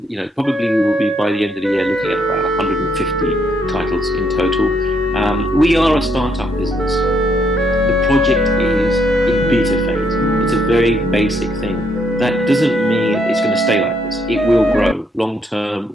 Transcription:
0.44 13.11 F#1 medium
0.44 13.15 F#3 medium
0.44 1.25 C#5 medium
0.78 14.92 C#4 medium
0.93 13.14 A3 medium
1.59 14.75 G#5 medium
1.64 2.06 B4 medium
2.03 2.98 E3 soft
2.03 3.23 A4 medium
2.83 3.78 D#3 soft
3.22 3.64 G#4 medium
3.62 7.37 F#3 soft
3.62 6.39 F#4 medium
5.85 7.18 D#5 medium
6.04 6.78 B3 soft
6.52 7.27 A4 soft
6.64 10.39 D#4 soft
6.71 8.43 F#5 medium
6.79 7.58 A4 medium
7.03 7.10 B4 medium
7.12 10.88 B4 medium
7.57 8.38 C#5 medium
8.28 12.07 D#5 medium
8.36 9.96 B4 medium
9.41 10.37 E3 soft
9.95 11.15 A4 medium
10.21 11.17 D#3 soft
11.01 14.82 F#3 soft
11.95 13.16 B4 medium
13.15 14.92 F#1 medium
13.15 14.92 A3 medium
13.15 13.95 E5 medium
14.21 14.92 C#5 medium
14.36 14.76 D#5 medium
14.46 14.92 B4 medium
14.69 14.92 B3 soft
14.74 14.92 C#5 medium

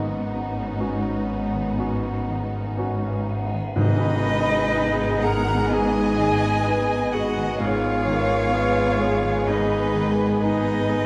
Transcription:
0.00 3.52 G#1 medium
0.00 0.77 G#2 soft
0.00 1.77 G#2 soft
0.00 3.52 G#2 medium
0.00 0.83 F#3 medium
0.00 3.44 B3 medium
0.00 3.52 B3 medium
0.00 3.43 C#4 medium
0.00 2.98 D#4 soft
0.00 3.50 D#4 medium
0.00 3.52 F#4 soft
0.00 2.73 A#4 soft
0.00 2.73 D#5 medium
0.06 1.53 D#3 soft
0.31 1.28 B3 soft
0.55 1.03 C#4 soft
0.80 1.74 B3 soft
0.80 1.75 C#4 soft
0.80 2.78 F#4 soft
0.80 1.75 F#4 soft
1.05 2.53 C#4 soft
1.29 2.02 B3 soft
1.54 2.28 D#3 soft
1.78 3.76 G#2 soft
1.78 2.73 B3 soft
1.78 2.73 C#4 soft
1.78 2.74 F#4 soft
2.03 3.28 B3 soft
2.29 3.52 D#3 soft
2.54 3.02 C#4 soft
2.77 3.72 B3 soft
2.77 3.72 C#4 soft
2.77 3.73 F#4 soft
2.77 3.81 F#4 soft
3.04 3.81 C#4 soft
3.29 7.19 B3 soft
3.53 3.81 D#3 soft
3.75 7.56 G#1 medium
3.75 5.66 G#2 medium
3.75 5.18 G#2 medium
3.75 5.70 G#2 medium
3.75 7.56 G#2 medium
3.75 7.56 G#3 medium
3.75 7.56 B3 medium
3.75 5.27 D#4 medium
3.75 7.56 G#4 medium
3.75 5.19 B4 medium
3.75 5.25 D#5 medium
3.75 5.23 D#5 loud
3.75 tam-tam medium
4.03 5.46 D#3 medium
4.26 5.03 D#3 soft
4.26 8.16 G#3 soft
4.50 4.97 D#4 medium
4.74 5.52 D#4 soft
4.74 6.65 G#4 medium
4.99 6.40 D#4 soft
5.22 6.00 G#4 medium
5.22 5.75 A#4 medium
5.22 5.70 F#5 medium
5.22 5.72 A#5 loud
5.22 5.74 A#5 medium
5.47 6.17 D#3 soft
5.70 7.55 G#2 medium
5.70 7.58 G#2 medium
5.70 6.63 G#4 medium
5.70 7.16 G#4 medium
5.70 7.11 D#5 medium
5.70 7.14 G#5 loud
5.70 7.15 G#5 medium
6.18 7.35 D#3 soft
6.18 6.94 D#3 soft
6.42 6.88 D#4 medium
6.66 7.41 D#4 medium
6.66 8.51 G#4 medium
6.66 7.59 B4 medium
6.89 8.28 D#4 soft
7.12 7.64 F#4 medium
7.12 7.88 G#4 medium
7.12 7.58 D#5 medium
7.12 7.59 F#5 medium
7.36 8.05 D#3 medium
7.59 11.06 G#1 medium
7.59 11.06 G#2 medium
7.59 9.45 G#2 medium
7.59 9.44 G#2 medium
7.59 11.06 G#3 medium
7.59 11.06 B3 medium
7.59 9.47 F4 medium
7.59 11.06 G#4 medium
7.59 8.06 G#4 medium
7.59 9.48 C#5 medium
7.59 9.44 F5 medium
7.59 9.48 F5 loud
8.06 9.22 D#3 soft
8.06 8.82 D#3 soft
8.06 8.53 A#4 medium
8.29 8.74 D#4 soft
8.52 9.29 D#4 medium
8.52 10.41 G#4 medium
8.52 9.00 B4 medium
8.75 10.17 D#4 soft
9.00 10.39 G#4 medium
9.00 9.76 G#4 soft
9.23 9.94 D#3 soft
9.46 11.06 G#2 medium
9.46 10.13 D#4 medium
9.46 10.41 B4 medium
9.46 10.12 D#5 medium
9.46 10.41 D#5 medium
9.95 11.06 D#3 soft
9.95 10.70 D#3 soft
10.18 10.65 D#4 soft
10.42 11.06 D#4 medium
10.42 11.06 G#4 soft
10.42 10.87 B4 medium
10.42 11.06 B4 medium
10.42 11.06 D#5 medium
10.42 11.06 D#5 loud
10.66 11.06 D#4 medium
10.88 11.06 G#4 medium
10.88 11.06 B4 medium

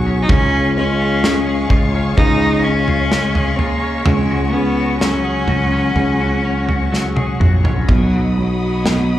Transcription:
0.00 0.26 B1 medium
0.00 0.25 F#3 medium
0.00 0.39 F#3 medium
0.00 0.39 F#4 medium
0.00 1.47 G#4 medium
0.00 7.85 G#4 medium
0.00 7.85 C#5 medium
0.00 0.24 F#5 medium
0.00 7.84 C#6 medium
0.06 0.76 C#4 medium
0.23 0.31 D#4 medium
0.29 1.67 C#2 loud
0.29 1.23 C#3 medium
0.29 2.17 C#3 medium
0.29 0.76 C#4 loud
0.29 4.03 F5 medium
0.29 kick loud
0.29 floor tom loud
0.54 1.00 F4 medium
0.76 2.16 G#3 medium
0.76 1.66 C#4 loud
0.76 1.94 C#4 medium
1.01 1.70 F4 medium
1.24 3.08 C#3 medium
1.24 3.12 G#3 medium
1.24 snare loud
1.47 3.35 G#4 medium
1.70 2.14 C#2 loud
1.70 2.40 F4 medium
1.70 kick medium
1.70 floor tom medium
1.95 2.65 C#4 medium
2.17 3.55 C#2 loud
2.17 4.05 C#3 medium
2.17 4.02 G#3 medium
2.17 2.65 D#4 loud
2.17 kick medium
2.17 floor tom medium
2.42 2.87 F4 medium
2.64 3.60 C#4 loud
2.64 3.83 C#4 medium
2.88 3.58 F4 medium
2.88 floor tom medium
3.12 4.33 G#3 medium
3.12 snare loud
3.35 4.33 G#4 medium
3.35 floor tom medium
3.58 4.06 A#3 medium
3.58 4.16 F4 medium
3.58 floor tom medium
3.84 4.53 C#4 medium
4.04 5.44 C#2 medium
4.04 4.53 C#3 medium
4.04 5.95 C#3 medium
4.04 4.53 G#3 loud
4.04 7.85 F#5 medium
4.04 floor tom loud
4.30 4.77 F#4 medium
4.52 4.99 C#3 medium
4.52 4.99 B3 medium
4.52 5.71 C#4 medium
4.77 5.48 F#4 medium
5.00 5.95 C#3 soft
5.00 6.92 F#3 medium
5.00 7.36 C#4 medium
5.00 snare loud
5.25 7.15 G#4 medium
5.48 5.93 C#2 medium
5.48 6.20 F#4 medium
5.48 floor tom medium
5.72 6.44 C#4 medium
5.96 7.36 C#2 medium
5.96 7.98 C#3 medium
5.96 7.85 C#3 medium
5.96 floor tom medium
6.20 6.68 F#4 medium
6.45 7.63 C#4 medium
6.68 7.39 F#4 medium
6.68 floor tom medium
6.92 8.48 F#3 medium
6.92 snare medium
7.16 7.98 G#4 medium
7.16 high tom medium
7.40 7.85 A#1 medium
7.40 8.48 F#4 medium
7.40 mid tom medium
7.64 7.98 C#4 medium
7.64 floor tom medium
7.88 9.18 B1 medium
7.88 8.83 B2 medium
7.88 8.35 F#3 medium
7.88 9.18 F#4 medium
7.88 9.18 D#5 medium
7.88 9.18 B5 medium
7.88 9.18 D#6 medium
7.88 kick medium
7.88 floor tom medium
8.38 9.18 F#3 soft
8.38 9.18 F#3 medium
8.85 9.18 B2 soft
8.85 snare loud

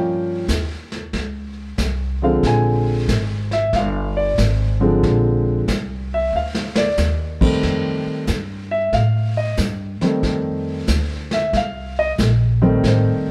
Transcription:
0.00 0.46 G2 medium
0.00 0.43 F3 medium
0.00 0.43 G3 medium
0.00 0.44 A#3 medium
0.00 0.44 C#4 medium
0.00 0.47 G5 medium
0.48 1.11 D#2 medium
0.48 kick soft
0.48 snare medium
0.48 hi-hat pedal medium
0.92 snare soft
1.13 1.76 C#2 medium
1.13 brush sweep soft
1.13 kick soft
1.13 snare soft
1.78 2.41 C2 medium
1.78 kick soft
1.78 snare medium
1.78 hi-hat pedal soft
2.22 3.04 D3 medium
2.22 3.04 F3 soft
2.22 3.04 G#3 soft
2.22 3.05 C4 medium
2.22 2.43 F5 medium
2.43 3.06 A#1 medium
2.43 3.06 G#5 medium
2.43 brush sweep soft
2.43 kick soft
2.43 snare soft
3.08 3.71 G#1 medium
3.08 kick soft
3.08 snare medium
3.08 hi-hat pedal medium
3.51 3.73 E5 medium
3.51 snare soft
3.73 4.36 G1 medium
3.73 4.16 F5 medium
3.73 brush sweep soft
3.73 kick soft
3.73 snare soft
4.17 4.37 D5 medium
4.38 5.01 G#1 loud
4.38 kick soft
4.38 snare medium
4.38 hi-hat pedal soft
4.80 5.63 D3 medium
4.80 5.63 F3 medium
4.80 5.63 G#3 medium
4.80 5.63 C4 medium
5.03 5.66 A#1 medium
5.03 brush sweep soft
5.03 kick soft
5.03 snare soft
5.68 6.31 C2 medium
5.68 kick soft
5.68 snare medium
5.68 hi-hat pedal medium
6.14 6.33 E5 medium
6.33 6.96 D2 medium
6.33 6.76 F5 medium
6.55 snare soft
6.76 6.98 D5 medium
6.76 snare medium
6.98 7.61 D#2 medium
6.98 snare medium
6.98 hi-hat pedal medium
7.41 8.23 D#3 medium
7.41 8.23 G3 medium
7.41 8.23 A3 medium
7.41 8.23 C4 medium
7.41 kick medium
7.41 crash medium
7.63 8.03 F2 medium
7.63 brush sweep soft
7.63 kick soft
7.63 snare soft
8.06 muted upright bass stroke soft
8.27 8.91 G2 medium
8.27 kick soft
8.27 snare medium
8.27 hi-hat pedal medium
8.71 8.92 E5 medium
8.93 9.56 A2 medium
8.93 9.35 F5 medium
8.93 brush sweep soft
8.93 kick soft
8.93 snare soft
9.37 9.58 D#5 medium
9.57 9.98 G2 loud
9.57 kick soft
9.57 snare soft
9.57 hi-hat pedal medium
10.01 10.83 D#3 medium
10.01 10.84 G3 medium
10.01 10.84 A3 medium
10.01 10.84 C4 medium
10.01 muted upright bass stroke soft
10.01 snare soft
10.23 10.86 F2 medium
10.23 brush sweep soft
10.23 kick soft
10.23 snare soft
10.88 11.51 D2 medium
10.88 kick soft
10.88 snare medium
10.88 hi-hat pedal medium
11.31 11.53 E5 medium
11.31 snare soft
11.53 12.16 C2 medium
11.53 11.97 F5 loud
11.53 brush sweep soft
11.53 kick soft
11.53 snare soft
11.99 12.11 D#5 loud
12.18 12.81 A#1 medium
12.18 kick soft
12.18 snare medium
12.18 hi-hat pedal medium
12.62 13.30 D#3 medium
12.62 13.30 G3 medium
12.62 13.30 A3 medium
12.62 13.30 C4 medium
12.83 13.07 A1 medium
12.83 brush sweep soft
12.83 kick soft
12.83 snare soft
12.87 13.30 C5 medium
13.05 13.27 F1 soft
13.27 13.30 D#1 medium

